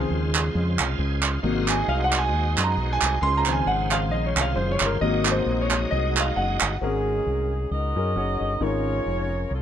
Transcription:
Already playing: C#3 D#3 F3 G#3 C4 F4 G#4 C5
0.11 D#2
0.35 clap
0.55 F2
0.78 C2 F5, clap
0.98 C#2 G#5
1.23 F5, clap
1.43 G#1 C3 F#3 G#3 A#3 D#4 F#4 C5
1.68 G#5, clap
1.88 C2 F5
2.04 F#5
2.13 clap
2.18 G#5
2.33 D#2
2.58 F#2 C6, clap
2.64 A#5
2.77 B1
2.93 G#5
3.02 C2, clap
3.21 C#2 C#3 G#3 F4 A#4 C6
3.27 C5
3.37 A#5
3.46 D#3 F3 C4, clap
3.52 G#5
3.61 G#5
3.66 G#1 F#5
3.91 F5, clap
4.11 A#1 D#5
4.26 C#5
4.36 C2, clap
4.41 F5
4.56 F#1 C5
4.71 C#5
4.80 G1, clap
4.86 A#4
5.00 G#1 C3 F#3 G#3 A#3 D#4 F#4 D#5
5.25 clap
5.31 C5
5.46 A#1
5.61 C#5
5.71 clap
5.91 C2 D#5
6.17 F5, clap
6.36 F#1 F#5
6.61 G1, clap
6.81 G#1 G#2 G#3 C4 C#4 D#4 F#4 G#4 A#4
6.87 C#4
7.26 C2
7.71 C#2 D#4 F#4 A#4 D#5
7.96 F#2 C#4 F#4 G#4 A#4
8.15 F#1 C#4 F#4 G#4 C#5
8.41 G1
8.60 G#1 G#2 C#4 D#4 F4 A#4 C#5
9.06 F1
9.51 C2 A#3 C#4 F4 A#4

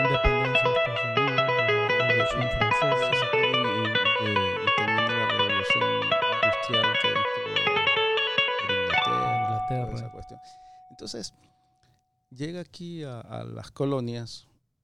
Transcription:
0.05 B4
0.14 E5
0.24 G#4
0.45 B4
0.55 E5
0.65 B4
0.76 E5
0.86 D5
0.96 E5
1.17 G#4
1.28 B4
1.38 E5
1.48 B4
1.59 E5
1.68 G#4
1.90 B4
2.00 E5
2.10 B4
2.20 E5
2.31 D5
2.41 E5
2.61 G#4
2.71 B4
2.82 E5
2.92 B4
3.02 E5
3.13 B4
3.22 D5
3.33 A4
3.43 B4
3.54 D5
3.64 B4
3.85 D5
3.95 B4
4.05 C#5
4.16 B4
4.26 C#5
4.36 B4
4.57 A4
4.67 C#5
4.78 G#4
4.88 A4
4.98 D5
5.09 B4
5.30 D5
5.39 B4
5.50 C#5
5.60 B4
5.70 C#5
5.81 B4
6.02 C#5
6.12 E5
6.22 B4
6.32 C#5
6.43 E5
6.53 C#5
6.74 D5
6.84 B4
6.95 C#5
7.04 B4
7.16 C#5
7.25 B4
7.46 A4
7.56 C#5
7.67 G#4
7.76 A4
7.87 C#5
7.97 A4
8.17 C#5
8.27 B4
8.38 C#5
8.48 B4
8.59 C#5
8.69 B4
8.90 D5 F#5
8.98 A5
9.02 D6

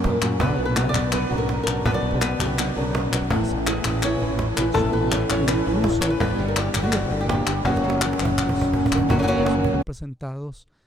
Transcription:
Already playing: F#2 A#3 A#4
0.04 G2, muted nylon-string guitar stroke, cajon bass, cajon slap
0.22 F#2 A#2 A#3 C#4 F#4, clap
0.39 B1 B2 F#3 B3 D4 F#4 B4, cajon bass, clap
0.49 B1
0.58 B1 B3 D4 F#4, cajon slap
0.65 B4
0.76 B3, muted nylon-string guitar stroke, cajon slap, clap
0.89 D5
0.94 B1 B3 D4 F#4, cajon bass, clap
1.12 B2 F#3 B3 D4 F#4 B4, cajon slap, clap
1.30 B1 F#2 B3 D4 F#4, cajon slap
1.38 A#4
1.49 muted nylon-string guitar stroke, cajon slap
1.63 B1 F#4 A#4, clap
1.68 B3 D4
1.85 B1 B2 F#3 B3 D4 F#4 B4, cajon bass, clap
1.94 B1 D5
2.03 B1 B3 D4 F#4
2.21 B3 B4, muted nylon-string guitar stroke, cajon slap, clap
2.39 B1 B3 D4 F#4, cajon bass, clap
2.45 G4
2.57 B2 F#3 B3 D4 F#4, cajon slap, clap
2.76 B1 F#2 B3 D4 F#4, cajon slap
2.95 muted nylon-string guitar stroke, cajon slap
3.12 B1 B3 D4 F#4, clap
3.30 A1 A2 E3 B3 C#4 E4, cajon bass, clap
3.40 A1
3.49 A1 B3 C#4 E4
3.66 E3 G#4, muted nylon-string guitar stroke, cajon slap, clap
3.84 A1 B3 C#4 E4 B4, cajon bass, clap
4.02 E3 B3 C#4 E4 C#5, clap
4.21 A1 E3 B3 C#4 E4, cajon slap
4.38 muted nylon-string guitar stroke, cajon bass, cajon slap
4.56 A1 B3 C#4 E4 B4, clap
4.74 A1 A2 E3 B3 C#4 E4 A4, cajon bass, clap
4.85 A1
4.93 A1 B3 C#4 E4 B4
5.11 E3 C#4, muted nylon-string guitar stroke, cajon slap, clap
5.28 A1 B3 C#4 E4 C#5, cajon bass, clap
5.46 E3 B3 C#4 E4 B4, cajon slap, clap
5.66 A1 E3 B3 C#4 E4, cajon slap
5.84 muted nylon-string guitar stroke, cajon bass, cajon slap
6.01 A1 B3 C#4 E4 C#5, clap
6.10 B4
6.20 G1 G2 B2 D3 G3 B3 D4 G4 B4, cajon bass, clap
6.29 G1 D3 G3 B3 G4
6.33 D3 G3 B3 G4
6.38 G1 B2 D3 G3 B3 G4
6.48 A#4
6.56 G3 B3 G4, cajon slap, clap
6.74 G1 G4, cajon bass, clap
6.84 F#4
6.92 muted nylon-string guitar stroke, cajon slap, clap
7.11 G1 D3, cajon slap
7.21 G4
7.28 A#2 D3 G3 B3 G4, cajon bass, cajon slap
7.46 G1 G2 G3 B3 G4, clap
7.64 F#1 F#2 C#3 F#3 A#3 C#4 F#4, cajon slap, clap
7.74 F#1 F#3 A#3 C#4 F#4, cajon slap
7.78 F#3 A#3 C#4 F#4
7.83 F#1 C#3 F#3 A#3 C#4 F#4
7.90 cajon slap
8.01 F#3 A#3 C#4 F#4, cajon slap, clap
8.13 cajon slap
8.19 F#1 C#4, clap
8.25 cajon bass
8.37 muted nylon-string guitar stroke, cajon bass, clap
8.49 cajon bass
8.56 F#1 C#3
8.61 cajon bass
8.73 F#3 A#3 C#4 F#4, cajon bass
8.86 cajon bass
8.92 F#1 A#3 C#4 F#4, clap
8.98 cajon bass
9.09 F#1 C#3 F#3 A#3 C#4 F#4, muted nylon-string guitar stroke, cajon bass
9.19 F#3 A#3 C#4 F#4
9.23 A#3 C#4 F#4
9.27 C#3 F#3 A#3 C#4 F#4
9.32 F#3 A#3 C#4 F#4
9.37 F#1 F#3 A#3 C#4 F#4
9.41 F#3 A#3 C#4 F#4
9.46 C#3 F#3 A#3 C#4 F#4, cajon slap
9.64 cajon bass
9.74 C#2

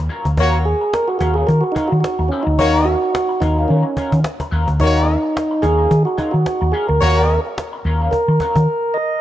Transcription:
0.09 F#3 C#4 F4 A#4, cajon slap
0.25 D2, muted clean electric guitar stroke, cajon bass
0.37 D#2 F#3 A#3 C#4 F4 F#4 A#4 C#5, cajon bass
0.65 G#4, cajon slap
0.81 muted clean electric guitar stroke, cajon slap
0.93 A#4, muted clean electric guitar stroke, cajon slap
1.08 F#4, muted clean electric guitar stroke, cajon slap
1.19 D#2 F#3 C#4 F4 F#4 A#4, cajon bass
1.34 F#3 C#4 F4 G#4 A#4, cajon slap
1.47 D#3 A#4, cajon bass
1.61 F#4, muted clean electric guitar stroke, cajon slap
1.72 F#3 D#4
1.76 C#4 F4 A#4, muted fingered electric bass stroke, cajon bass
1.88 F#4, muted clean electric guitar stroke
1.92 D#3, cajon slap
2.00 F#4, muted clean electric guitar stroke, muted fingered electric bass stroke, cajon slap
2.19 D#2, muted clean electric guitar stroke, cajon slap
2.29 F#3 C#4 F4, cajon slap
2.33 A#4
2.43 D2 D#4, muted clean electric guitar stroke
2.47 cajon slap
2.58 D#2 F#3 A#3 C#4 F4 F#4 A#4 C#5, cajon bass
2.85 F#4
3.02 muted clean electric guitar stroke, cajon slap
3.13 muted clean electric guitar stroke, cajon slap
3.29 muted clean electric guitar stroke, cajon slap
3.40 D#2 F#3 C#4 D#4 F4 A#4, cajon bass
3.57 F#3 C#4 F4 A#4, cajon slap
3.68 D#3 F#3 C#4 F4 A#4, cajon slap
3.85 muted clean electric guitar stroke, cajon slap
3.97 F#3 C#4 F4 A#4, muted fingered electric bass stroke, cajon bass
4.12 D#3, muted clean electric guitar stroke, cajon bass
4.24 muted clean electric guitar stroke, cajon slap
4.40 muted clean electric guitar stroke, cajon bass
4.51 D#2 F#3 C#4 F4 A#4, cajon slap
4.67 D2, muted clean electric guitar stroke, cajon bass
4.80 D#2 F#3 A#3 C#4 D#4 F4 F#4 A#4 C#5, cajon bass
5.08 cajon slap
5.23 muted clean electric guitar stroke, cajon slap
5.35 muted clean electric guitar stroke, cajon slap
5.51 muted clean electric guitar stroke, cajon slap
5.62 D#2 F#3 C#4 F4 G#4 A#4, cajon bass
5.79 F#3 C#4 F4 A#4, cajon slap
5.91 D#3, cajon bass
6.05 F#4, muted clean electric guitar stroke, cajon slap
6.18 F#3 C#4 D#4 F4 A#4, muted fingered electric bass stroke, cajon bass
6.31 D#3 F#4, muted clean electric guitar stroke, cajon slap
6.45 muted clean electric guitar stroke, muted fingered electric bass stroke, cajon slap
6.61 D#2, muted clean electric guitar stroke, cajon slap
6.72 F#3 C#4 F4 G#4 A#4, cajon slap
6.89 D2 A#4, muted clean electric guitar stroke, cajon slap
7.01 D#2 F#3 A#3 C#4 F4 F#4 A#4 C#5, cajon bass
7.30 cajon slap
7.45 muted clean electric guitar stroke, cajon slap
7.57 muted clean electric guitar stroke, cajon slap
7.73 muted clean electric guitar stroke
7.84 D#2 F#3 C#4 F4 A#4, cajon slap
8.00 F#3 C#4 F4 A#4, cajon slap
8.11 A#4, cajon bass
8.28 D#3, muted clean electric guitar stroke
8.40 F#3 C#4 F4 A#4, cajon bass
8.56 D#3, muted clean electric guitar stroke, cajon bass
8.94 D#5

